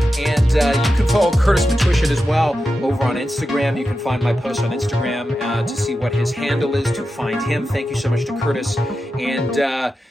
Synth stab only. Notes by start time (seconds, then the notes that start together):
0.73 C#4 F4 A#4
1.09 C#4 F4 A#4
1.57 C#4 F4 C#5
2.65 C#4 F4 A#4
3.01 C#4 F4 A#4
3.49 C#4 F4 C#5
4.57 C#4 F4 A#4
4.93 C#4 F4 A#4
5.41 C#4 F4 C#5
6.49 C#4 F4 A#4
6.85 C#4 F4 A#4
7.33 C#4 F4 C#5
8.41 C#4 F4 A#4
8.77 C#4 F4 A#4
9.37 C#4 F4 A#4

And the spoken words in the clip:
And uh, you can follow Curtis Matwishyn as well over on Instagram. You can find my post on Instagram uh, to see what his handle is to find him. Thank you so much to Curtis. And uh,